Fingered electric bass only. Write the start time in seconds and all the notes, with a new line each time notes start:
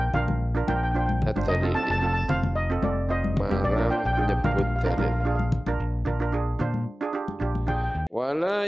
0.14 A#1
0.68 A#1
1.36 G1
1.48 F1
1.90 F1
2.29 F1
2.83 F1
3.51 F1
3.64 A#1
4.05 A#1
4.44 A#1
4.98 A#1
5.67 A#1
5.80 A#1
6.06 A#1
6.60 A#2
7.41 A#1
7.95 D#2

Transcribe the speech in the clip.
ad-dalili. Marang nyebut dalil. Wala